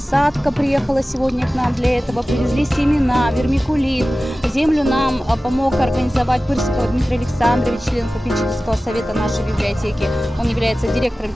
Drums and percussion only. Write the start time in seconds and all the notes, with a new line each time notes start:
0.13 high tom
0.35 high tom
0.56 mid tom
0.78 mid tom
1.42 floor tom
1.64 floor tom
1.85 kick, closed hi-hat, cabasa
2.08 cabasa
2.27 closed hi-hat, cabasa
2.49 closed hi-hat, cabasa
2.70 kick, cross-stick, closed hi-hat, cabasa
2.93 cabasa
3.14 cross-stick, closed hi-hat, cabasa
3.36 closed hi-hat, cabasa
3.57 kick, closed hi-hat, cabasa
3.78 cabasa
3.99 cross-stick, closed hi-hat, cabasa
4.20 closed hi-hat, cabasa
4.42 kick, cross-stick, closed hi-hat, cabasa
4.65 cabasa
4.86 closed hi-hat, cabasa
5.08 closed hi-hat, cabasa
5.29 kick, closed hi-hat, cabasa
5.51 cabasa
5.71 closed hi-hat, cabasa
5.93 closed hi-hat, cabasa
6.14 kick, cross-stick, closed hi-hat, cabasa
6.36 cabasa
6.57 closed hi-hat, cabasa
6.79 closed hi-hat, cabasa
6.99 kick, closed hi-hat, cabasa
7.22 cabasa
7.43 closed hi-hat, cabasa
7.65 closed hi-hat, cabasa
7.87 kick, cross-stick, closed hi-hat, cabasa
8.08 cabasa
8.30 closed hi-hat, cabasa
8.51 closed hi-hat, cabasa
8.72 kick, closed hi-hat, cabasa
8.94 cabasa
9.15 closed hi-hat, cabasa
9.37 closed hi-hat, cabasa
9.58 kick, cross-stick, closed hi-hat, cabasa
9.79 cabasa
10.00 closed hi-hat, cabasa
10.22 closed hi-hat, cabasa
10.43 kick, closed hi-hat, cabasa
10.66 cabasa
10.87 closed hi-hat, cabasa